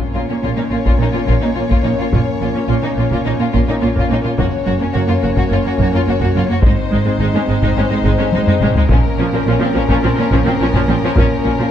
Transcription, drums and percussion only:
0, 0, Header, 1, 2, 480
1, 0, Start_track
1, 0, Key_signature, -5, "minor"
1, 0, Tempo, 564706
1, 1809, Time_signature, 4, 2, 24, 8
1, 9952, End_track
2, 0, Start_track
2, 0, Title_t, "Taiko and cinematic ensemble drums"
2, 730, Note_on_c, 9, 41, 66
2, 815, Note_off_c, 9, 41, 0
2, 1088, Note_on_c, 9, 41, 58
2, 1173, Note_off_c, 9, 41, 0
2, 1451, Note_on_c, 9, 41, 58
2, 1536, Note_off_c, 9, 41, 0
2, 1808, Note_on_c, 9, 41, 73
2, 1893, Note_off_c, 9, 41, 0
2, 2647, Note_on_c, 9, 41, 62
2, 2732, Note_off_c, 9, 41, 0
2, 3008, Note_on_c, 9, 41, 55
2, 3093, Note_off_c, 9, 41, 0
2, 3366, Note_on_c, 9, 41, 62
2, 3451, Note_off_c, 9, 41, 0
2, 3724, Note_on_c, 9, 41, 81
2, 3809, Note_off_c, 9, 41, 0
2, 4559, Note_on_c, 9, 41, 70
2, 4644, Note_off_c, 9, 41, 0
2, 4920, Note_on_c, 9, 41, 54
2, 5005, Note_off_c, 9, 41, 0
2, 5275, Note_on_c, 9, 41, 64
2, 5360, Note_off_c, 9, 41, 0
2, 5632, Note_on_c, 9, 41, 83
2, 5717, Note_off_c, 9, 41, 0
2, 6477, Note_on_c, 9, 41, 67
2, 6562, Note_off_c, 9, 41, 0
2, 6835, Note_on_c, 9, 41, 62
2, 6920, Note_off_c, 9, 41, 0
2, 7074, Note_on_c, 9, 48, 74
2, 7159, Note_off_c, 9, 48, 0
2, 7201, Note_on_c, 9, 45, 77
2, 7286, Note_off_c, 9, 45, 0
2, 7316, Note_on_c, 9, 47, 75
2, 7401, Note_off_c, 9, 47, 0
2, 7437, Note_on_c, 9, 43, 79
2, 7522, Note_off_c, 9, 43, 0
2, 7555, Note_on_c, 9, 41, 82
2, 7640, Note_off_c, 9, 41, 0
2, 8404, Note_on_c, 9, 41, 66
2, 8489, Note_off_c, 9, 41, 0
2, 8766, Note_on_c, 9, 41, 70
2, 8851, Note_off_c, 9, 41, 0
2, 9126, Note_on_c, 9, 41, 72
2, 9211, Note_off_c, 9, 41, 0
2, 9483, Note_on_c, 9, 41, 92
2, 9568, Note_off_c, 9, 41, 0
2, 9952, End_track
0, 0, End_of_file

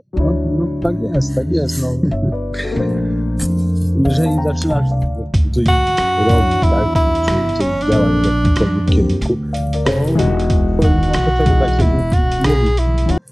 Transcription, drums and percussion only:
0, 0, Header, 1, 2, 480
1, 0, Start_track
1, 0, Tempo, 645161
1, 130, Time_signature, 4, 2, 24, 8
1, 9805, End_track
2, 0, Start_track
2, 0, Title_t, "Drums"
2, 3971, Note_on_c, 9, 36, 102
2, 3974, Note_on_c, 9, 42, 74
2, 4046, Note_off_c, 9, 36, 0
2, 4049, Note_off_c, 9, 42, 0
2, 4209, Note_on_c, 9, 42, 80
2, 4210, Note_on_c, 9, 36, 101
2, 4283, Note_off_c, 9, 42, 0
2, 4285, Note_off_c, 9, 36, 0
2, 4366, Note_on_c, 9, 42, 48
2, 4440, Note_off_c, 9, 42, 0
2, 4444, Note_on_c, 9, 42, 82
2, 4451, Note_on_c, 9, 37, 95
2, 4518, Note_off_c, 9, 42, 0
2, 4525, Note_off_c, 9, 37, 0
2, 4683, Note_on_c, 9, 42, 64
2, 4685, Note_on_c, 9, 36, 90
2, 4757, Note_off_c, 9, 42, 0
2, 4760, Note_off_c, 9, 36, 0
2, 4846, Note_on_c, 9, 42, 45
2, 4920, Note_off_c, 9, 42, 0
2, 4927, Note_on_c, 9, 36, 84
2, 4935, Note_on_c, 9, 42, 73
2, 5002, Note_off_c, 9, 36, 0
2, 5010, Note_off_c, 9, 42, 0
2, 5172, Note_on_c, 9, 36, 78
2, 5177, Note_on_c, 9, 42, 51
2, 5246, Note_off_c, 9, 36, 0
2, 5251, Note_off_c, 9, 42, 0
2, 5321, Note_on_c, 9, 42, 51
2, 5395, Note_off_c, 9, 42, 0
2, 5415, Note_on_c, 9, 42, 87
2, 5416, Note_on_c, 9, 37, 111
2, 5490, Note_off_c, 9, 42, 0
2, 5491, Note_off_c, 9, 37, 0
2, 5572, Note_on_c, 9, 42, 29
2, 5647, Note_off_c, 9, 42, 0
2, 5658, Note_on_c, 9, 42, 69
2, 5733, Note_off_c, 9, 42, 0
2, 5810, Note_on_c, 9, 42, 42
2, 5885, Note_off_c, 9, 42, 0
2, 5891, Note_on_c, 9, 42, 75
2, 5965, Note_off_c, 9, 42, 0
2, 6129, Note_on_c, 9, 42, 79
2, 6203, Note_off_c, 9, 42, 0
2, 6286, Note_on_c, 9, 42, 50
2, 6289, Note_on_c, 9, 36, 87
2, 6360, Note_off_c, 9, 42, 0
2, 6363, Note_off_c, 9, 36, 0
2, 6367, Note_on_c, 9, 42, 80
2, 6374, Note_on_c, 9, 37, 96
2, 6441, Note_off_c, 9, 42, 0
2, 6449, Note_off_c, 9, 37, 0
2, 6604, Note_on_c, 9, 42, 63
2, 6605, Note_on_c, 9, 36, 86
2, 6678, Note_off_c, 9, 42, 0
2, 6680, Note_off_c, 9, 36, 0
2, 6767, Note_on_c, 9, 42, 45
2, 6841, Note_off_c, 9, 42, 0
2, 6859, Note_on_c, 9, 42, 75
2, 6933, Note_off_c, 9, 42, 0
2, 7100, Note_on_c, 9, 42, 51
2, 7174, Note_off_c, 9, 42, 0
2, 7239, Note_on_c, 9, 42, 59
2, 7314, Note_off_c, 9, 42, 0
2, 7339, Note_on_c, 9, 37, 114
2, 7339, Note_on_c, 9, 42, 87
2, 7413, Note_off_c, 9, 42, 0
2, 7414, Note_off_c, 9, 37, 0
2, 7495, Note_on_c, 9, 42, 28
2, 7570, Note_off_c, 9, 42, 0
2, 7581, Note_on_c, 9, 42, 77
2, 7655, Note_off_c, 9, 42, 0
2, 7734, Note_on_c, 9, 42, 46
2, 7808, Note_off_c, 9, 42, 0
2, 7811, Note_on_c, 9, 42, 73
2, 7812, Note_on_c, 9, 36, 98
2, 7885, Note_off_c, 9, 42, 0
2, 7886, Note_off_c, 9, 36, 0
2, 8049, Note_on_c, 9, 42, 76
2, 8051, Note_on_c, 9, 36, 106
2, 8124, Note_off_c, 9, 42, 0
2, 8126, Note_off_c, 9, 36, 0
2, 8205, Note_on_c, 9, 42, 47
2, 8279, Note_off_c, 9, 42, 0
2, 8284, Note_on_c, 9, 42, 84
2, 8292, Note_on_c, 9, 37, 102
2, 8359, Note_off_c, 9, 42, 0
2, 8366, Note_off_c, 9, 37, 0
2, 8527, Note_on_c, 9, 42, 62
2, 8529, Note_on_c, 9, 36, 80
2, 8601, Note_off_c, 9, 42, 0
2, 8603, Note_off_c, 9, 36, 0
2, 8689, Note_on_c, 9, 42, 39
2, 8764, Note_off_c, 9, 42, 0
2, 8771, Note_on_c, 9, 36, 84
2, 8778, Note_on_c, 9, 42, 77
2, 8845, Note_off_c, 9, 36, 0
2, 8853, Note_off_c, 9, 42, 0
2, 9017, Note_on_c, 9, 36, 88
2, 9025, Note_on_c, 9, 42, 50
2, 9091, Note_off_c, 9, 36, 0
2, 9100, Note_off_c, 9, 42, 0
2, 9163, Note_on_c, 9, 42, 57
2, 9238, Note_off_c, 9, 42, 0
2, 9258, Note_on_c, 9, 42, 89
2, 9259, Note_on_c, 9, 37, 113
2, 9333, Note_off_c, 9, 37, 0
2, 9333, Note_off_c, 9, 42, 0
2, 9421, Note_on_c, 9, 42, 29
2, 9496, Note_off_c, 9, 42, 0
2, 9504, Note_on_c, 9, 42, 75
2, 9578, Note_off_c, 9, 42, 0
2, 9656, Note_on_c, 9, 42, 43
2, 9730, Note_off_c, 9, 42, 0
2, 9738, Note_on_c, 9, 42, 71
2, 9805, Note_off_c, 9, 42, 0
2, 9805, End_track
0, 0, End_of_file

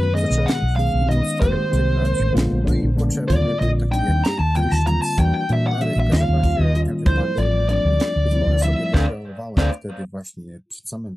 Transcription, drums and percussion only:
0, 0, Header, 1, 2, 480
1, 0, Start_track
1, 0, Tempo, 627746
1, 1079, Time_signature, 6, 3, 24, 8
1, 7686, End_track
2, 0, Start_track
2, 0, Title_t, "Drums"
2, 127, Note_on_c, 9, 42, 52
2, 203, Note_off_c, 9, 42, 0
2, 368, Note_on_c, 9, 42, 69
2, 378, Note_on_c, 9, 38, 94
2, 445, Note_off_c, 9, 42, 0
2, 454, Note_off_c, 9, 38, 0
2, 606, Note_on_c, 9, 42, 53
2, 682, Note_off_c, 9, 42, 0
2, 849, Note_on_c, 9, 42, 48
2, 925, Note_off_c, 9, 42, 0
2, 1084, Note_on_c, 9, 36, 96
2, 1085, Note_on_c, 9, 42, 67
2, 1160, Note_off_c, 9, 36, 0
2, 1162, Note_off_c, 9, 42, 0
2, 1324, Note_on_c, 9, 42, 48
2, 1400, Note_off_c, 9, 42, 0
2, 1566, Note_on_c, 9, 42, 52
2, 1642, Note_off_c, 9, 42, 0
2, 1810, Note_on_c, 9, 42, 72
2, 1819, Note_on_c, 9, 38, 93
2, 1886, Note_off_c, 9, 42, 0
2, 1895, Note_off_c, 9, 38, 0
2, 2044, Note_on_c, 9, 36, 66
2, 2050, Note_on_c, 9, 42, 58
2, 2120, Note_off_c, 9, 36, 0
2, 2127, Note_off_c, 9, 42, 0
2, 2287, Note_on_c, 9, 42, 57
2, 2364, Note_off_c, 9, 42, 0
2, 2523, Note_on_c, 9, 36, 93
2, 2523, Note_on_c, 9, 42, 70
2, 2600, Note_off_c, 9, 36, 0
2, 2600, Note_off_c, 9, 42, 0
2, 2767, Note_on_c, 9, 42, 49
2, 2843, Note_off_c, 9, 42, 0
2, 3008, Note_on_c, 9, 42, 58
2, 3084, Note_off_c, 9, 42, 0
2, 3248, Note_on_c, 9, 42, 78
2, 3257, Note_on_c, 9, 38, 98
2, 3324, Note_off_c, 9, 42, 0
2, 3333, Note_off_c, 9, 38, 0
2, 3482, Note_on_c, 9, 42, 58
2, 3558, Note_off_c, 9, 42, 0
2, 3722, Note_on_c, 9, 42, 55
2, 3799, Note_off_c, 9, 42, 0
2, 3959, Note_on_c, 9, 42, 73
2, 3961, Note_on_c, 9, 36, 91
2, 4035, Note_off_c, 9, 42, 0
2, 4037, Note_off_c, 9, 36, 0
2, 4198, Note_on_c, 9, 42, 49
2, 4275, Note_off_c, 9, 42, 0
2, 4441, Note_on_c, 9, 42, 52
2, 4518, Note_off_c, 9, 42, 0
2, 4681, Note_on_c, 9, 42, 70
2, 4690, Note_on_c, 9, 38, 91
2, 4757, Note_off_c, 9, 42, 0
2, 4766, Note_off_c, 9, 38, 0
2, 4919, Note_on_c, 9, 36, 69
2, 4921, Note_on_c, 9, 42, 54
2, 4996, Note_off_c, 9, 36, 0
2, 4997, Note_off_c, 9, 42, 0
2, 5162, Note_on_c, 9, 42, 53
2, 5239, Note_off_c, 9, 42, 0
2, 5398, Note_on_c, 9, 42, 67
2, 5400, Note_on_c, 9, 36, 94
2, 5475, Note_off_c, 9, 42, 0
2, 5477, Note_off_c, 9, 36, 0
2, 5639, Note_on_c, 9, 42, 49
2, 5716, Note_off_c, 9, 42, 0
2, 5879, Note_on_c, 9, 42, 51
2, 5955, Note_off_c, 9, 42, 0
2, 6117, Note_on_c, 9, 42, 73
2, 6126, Note_on_c, 9, 38, 95
2, 6193, Note_off_c, 9, 42, 0
2, 6203, Note_off_c, 9, 38, 0
2, 6355, Note_on_c, 9, 42, 55
2, 6431, Note_off_c, 9, 42, 0
2, 6599, Note_on_c, 9, 42, 57
2, 6675, Note_off_c, 9, 42, 0
2, 6838, Note_on_c, 9, 36, 79
2, 6847, Note_on_c, 9, 38, 75
2, 6914, Note_off_c, 9, 36, 0
2, 6923, Note_off_c, 9, 38, 0
2, 7317, Note_on_c, 9, 36, 85
2, 7322, Note_on_c, 9, 38, 85
2, 7393, Note_off_c, 9, 36, 0
2, 7398, Note_off_c, 9, 38, 0
2, 7686, End_track
0, 0, End_of_file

